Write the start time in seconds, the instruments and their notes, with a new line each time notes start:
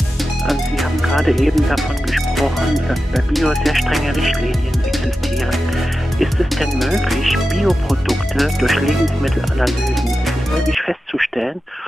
0.00 analog synth bass E1, supersaw synth B3 E4 G#4 D#5 G#5, synth pluck G#6, kick
0.20 snare, closed hi-hat
0.30 digital synth lead G#5
0.39 closed hi-hat
0.50 snare, closed hi-hat
0.59 digital synth lead F#5, closed hi-hat
0.62 closed hi-hat
0.66 closed hi-hat
0.79 analog synth bass E1, supersaw synth B3 E4 G#4 D#5 B5, synth pluck B6, clap, closed hi-hat
0.98 analog synth bass E1, supersaw synth B3 E4 G#4 D#5 F#5, synth pluck F#6, closed hi-hat
1.09 digital synth lead E5
1.18 digital synth lead E5, closed hi-hat
1.38 analog synth bass E1, supersaw synth B3 E4 G#4 D#5 B5, synth pluck B6, kick, closed hi-hat
1.58 analog synth bass E1, supersaw synth B3 E4 G#4 D#5 G#5, synth pluck G#6, kick, closed hi-hat
1.78 digital synth lead F#5, snare, closed hi-hat
1.88 digital synth lead E5, kick
1.97 closed hi-hat
2.08 snare, closed hi-hat
2.17 digital synth lead F#5, closed hi-hat
2.20 closed hi-hat
2.24 closed hi-hat
2.28 digital synth lead F#5
2.37 analog synth bass E1, supersaw synth B3 E4 G#4 D#5 B5, synth pluck B6, clap, closed hi-hat
2.56 analog synth bass E1, supersaw synth B3 E4 G#4 D#5 F#5, digital synth lead E5, synth pluck F#6, closed hi-hat
2.67 digital synth lead E5
2.76 closed hi-hat
2.96 analog synth bass E1, supersaw synth B3 E4 G#4 D#5 B5, synth pluck B6, kick, closed hi-hat
3.16 analog synth bass E1, supersaw synth B3 E4 G#4 D#5 G#5, synth pluck G#6, kick, closed hi-hat
3.36 snare, closed hi-hat
3.46 digital synth lead G#5
3.55 closed hi-hat
3.66 snare, closed hi-hat
3.75 digital synth lead F#5, closed hi-hat
3.78 closed hi-hat
3.82 closed hi-hat
3.95 analog synth bass E1, supersaw synth B3 E4 G#4 D#5 B5, synth pluck B6, clap, closed hi-hat
4.14 analog synth bass E1, supersaw synth B3 E4 G#4 D#5 F#5, synth pluck F#6, closed hi-hat
4.25 digital synth lead E5
4.34 digital synth lead E5, closed hi-hat
4.54 analog synth bass E1, supersaw synth B3 E4 G#4 D#5 B5, synth pluck B6, kick, closed hi-hat
4.74 analog synth bass E1, supersaw synth B3 E4 G#4 D#5 G#5, synth pluck G#6, kick, closed hi-hat
4.84 digital synth lead C#5
4.93 digital synth lead C#5, snare, closed hi-hat
5.03 digital synth lead C#5, kick
5.13 closed hi-hat
5.23 digital synth lead C#5, snare, closed hi-hat
5.33 closed hi-hat
5.36 closed hi-hat
5.40 closed hi-hat
5.53 analog synth bass E1, supersaw synth B3 E4 G#4 D#5 B5, synth pluck B6, clap, closed hi-hat
5.72 analog synth bass E1, supersaw synth B3 E4 G#4 D#5 F#5, synth pluck F#6, closed hi-hat
5.92 closed hi-hat
6.12 analog synth bass F#1, supersaw synth A#3 E4 G#4 C#5 G#5, synth pluck G#6, kick, closed hi-hat
6.32 analog synth bass F#1, supersaw synth A#3 E4 G#4 C#5 F#5, synth pluck F#6, kick, closed hi-hat
6.51 snare, closed hi-hat
6.62 digital synth lead G#5
6.71 closed hi-hat
6.81 snare, closed hi-hat
6.91 digital synth lead F#5, closed hi-hat, open hi-hat
6.97 closed hi-hat
7.11 analog synth bass F#1, supersaw synth A#3 E4 G#4 C#5 G#5, synth pluck G#6, clap, closed hi-hat
7.30 analog synth bass F#1, supersaw synth A#3 E4 G#4 C#5 E5, synth pluck E6, closed hi-hat
7.41 digital synth lead E5
7.50 digital synth lead E5, closed hi-hat
7.70 analog synth bass F#1, supersaw synth A#3 E4 G#4 C#5 G#5, synth pluck G#6, kick, closed hi-hat
7.90 analog synth bass F#1, supersaw synth A#3 E4 G#4 C#5 F#5, synth pluck F#6, kick, closed hi-hat
8.09 digital synth lead F#5, snare, closed hi-hat
8.19 digital synth lead E5, kick
8.29 closed hi-hat
8.39 snare, closed hi-hat
8.49 digital synth lead F#5, closed hi-hat, open hi-hat
8.55 digital synth lead F#5, closed hi-hat
8.68 analog synth bass F#1, supersaw synth A#3 E4 G#4 C#5 G#5, synth pluck G#6, clap, closed hi-hat
8.88 analog synth bass F#1, supersaw synth A#3 E4 G#4 C#5 E5, digital synth lead E5, synth pluck E6, closed hi-hat
8.99 digital synth lead E5
9.08 closed hi-hat
9.28 analog synth bass B1, supersaw synth B3 D#4 A#4 C#5 G#5, synth pluck G#6, kick, closed hi-hat
9.47 analog synth bass B1, supersaw synth B3 D#4 A#4 C#5 F#5, synth pluck F#6, kick, closed hi-hat
9.67 snare, closed hi-hat
9.77 digital synth lead G#5
9.87 closed hi-hat
9.97 snare, closed hi-hat
10.06 digital synth lead F#5, closed hi-hat, open hi-hat
10.13 closed hi-hat
10.26 analog synth bass B1, supersaw synth B3 D#4 A#4 C#5 G#5, synth pluck G#6, clap, closed hi-hat
10.46 analog synth bass B1, supersaw synth B3 D#4 A#4 C#5 D#5, synth pluck D#6, closed hi-hat
10.56 digital synth lead D#5
10.66 digital synth lead D#5, closed hi-hat